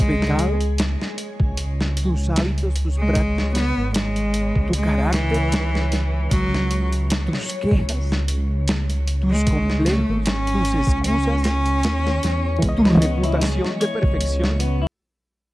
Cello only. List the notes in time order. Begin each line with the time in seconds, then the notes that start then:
0.00 G#3
2.98 G#3
3.55 B3
3.95 G#3
4.74 G#3
5.13 E3
6.31 F#3
9.30 G#3
9.87 A3
10.27 C#4
11.06 C#4
11.45 C#4